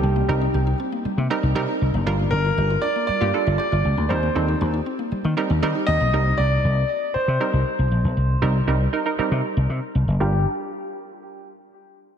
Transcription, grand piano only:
X:1
M:4/4
L:1/8
Q:1/4=118
K:Cdor
V:1 name="Grand piano"
G3 z4 z | z B2 d d2 d2 | c2 z4 z e- | e d3 c4- |
c6 z2 | G z6 z |]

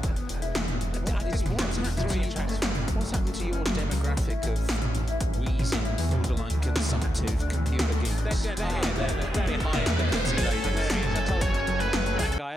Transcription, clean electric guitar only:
X:1
M:4/4
L:1/16
Q:1/4=116
K:F#m
V:1 name="Clean electric guitar" clef=bass
E, B, E, E E, B, E, B, E, E E, B, E, B, E, E | F, A, F, A, F, C F, A, F, A, F, C F, A, F, A, | E, E E, C E, C E, E E, C E, C E, E E, C | E, A, E, D E, A, E, A, E, D E, A, E, A, E, D |
E, B, E, B, E, E E, B, E, B, E, E E, B, E, B, | F, A, F, C F, A, F, A, F, C F, A, F, A, F, C |]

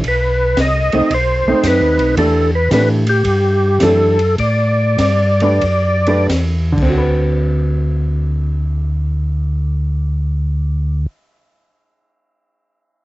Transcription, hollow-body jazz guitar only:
X:1
M:4/4
L:1/8
Q:"Swing" 1/4=92
K:Dmix
V:1 name="Hollow-body jazz guitar"
z3 [A,C^D] z [A,CD]3 | [E,A,DG] z [E,A,DG] z3 [E,A,DG] z | z3 [A,DGB] z [A,DGB] z [D,CFB]- | [D,CFB]8- |
[D,CFB]8 |]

